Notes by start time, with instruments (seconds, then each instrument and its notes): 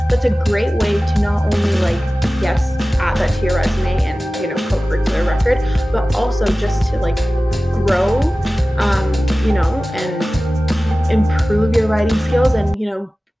Already playing: fingered electric bass D#2, celesta C5 G5, synth texture G5
0.10 celesta C5, kick, closed hi-hat, shaker
0.31 celesta C5
0.46 closed hi-hat, low conga, shaker
0.67 shaker
0.80 fingered electric bass D#2, snare, closed hi-hat, shaker
1.02 celesta G5
1.16 kick, closed hi-hat, shaker
1.37 shaker
1.51 fingered electric bass F2, celesta C5, snare, closed hi-hat, shaker
1.62 snare, closed hi-hat
1.72 celesta C5, snare, closed hi-hat
1.80 snare, closed hi-hat
1.87 fingered electric bass C2, closed hi-hat, low conga, shaker
2.07 shaker
2.22 celesta C4, snare, closed hi-hat, low conga, shaker
2.43 celesta C5, closed hi-hat
2.57 kick, closed hi-hat, shaker
2.79 snare, shaker
2.92 fingered electric bass F1, ambient pad D#4 G4 G#4, celesta C5, kick, closed hi-hat, shaker
3.15 celesta C5, snare
3.28 closed hi-hat, low conga, shaker
3.49 closed hi-hat, shaker
3.63 snare, closed hi-hat, shaker
3.85 celesta G5
3.98 kick, closed hi-hat, shaker
4.20 closed hi-hat, shaker
4.34 celesta C5, closed hi-hat, shaker
4.55 celesta C5, snare
4.70 fingered electric bass G#1, closed hi-hat, low conga, shaker
4.90 shaker
5.04 snare, closed hi-hat, shaker
5.26 celesta G5
5.39 kick, closed hi-hat, shaker
5.59 shaker
5.74 ambient pad F4, celesta C5, kick, closed hi-hat, shaker
5.97 celesta C5
6.10 closed hi-hat, low conga, shaker
6.32 shaker
6.46 fingered electric bass G#1, snare, closed hi-hat, shaker
6.67 celesta G5
6.81 kick, closed hi-hat, shaker
7.01 shaker
7.16 fingered electric bass A#1, celesta C5, closed hi-hat, shaker
7.38 celesta C5
7.51 fingered electric bass F1, closed hi-hat, low conga, shaker
7.73 shaker
7.87 snare, closed hi-hat, low conga, shaker
8.08 celesta G5, closed hi-hat
8.22 kick, closed hi-hat, shaker
8.42 snare, shaker
8.57 fingered electric bass C2, ambient pad D#3 D4 A#4, celesta C5, kick, closed hi-hat, shaker
8.79 celesta C5, snare
8.92 closed hi-hat, low conga, shaker
9.14 closed hi-hat, shaker
9.28 snare, closed hi-hat, shaker
9.50 celesta G5
9.63 kick, closed hi-hat, shaker
9.83 closed hi-hat, shaker
9.98 celesta C5, closed hi-hat, shaker
10.20 celesta C5, snare
10.33 fingered electric bass D#2, closed hi-hat, low conga, shaker
10.55 shaker
10.68 snare, closed hi-hat, shaker
10.91 celesta G5
11.04 shaker
11.24 shaker
11.38 ambient pad C5, celesta C5, kick, closed hi-hat, shaker
11.61 celesta C5
11.74 closed hi-hat, low conga, shaker
11.97 shaker
12.09 fingered electric bass D#2, snare, closed hi-hat, shaker
12.32 celesta G5
12.45 kick, closed hi-hat, shaker
12.67 shaker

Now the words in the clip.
That's a great way to not only like, yes, add that to your resume and you know co-curricular record but also just to like grow um you know and improve your writing skills and you know